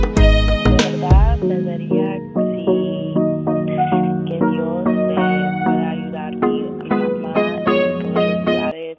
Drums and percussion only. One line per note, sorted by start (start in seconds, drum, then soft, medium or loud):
0.03 high bongo medium
0.17 kick medium
0.17 closed hi-hat medium
0.48 high bongo medium
0.66 high bongo medium
0.79 cross-stick loud
0.79 snare loud
0.79 closed hi-hat medium
1.11 kick medium
1.11 low bongo medium